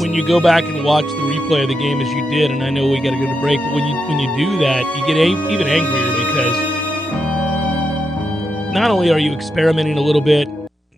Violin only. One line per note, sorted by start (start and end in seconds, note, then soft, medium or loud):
0.00 0.80 D#6 loud
0.78 1.72 C#6 loud
1.71 2.60 B5 loud
2.60 4.39 A#5 loud
4.38 5.25 C#6 loud
5.24 7.14 D#6 loud
7.13 8.16 G5 loud
8.18 9.24 G5 loud
9.23 10.67 G#5 medium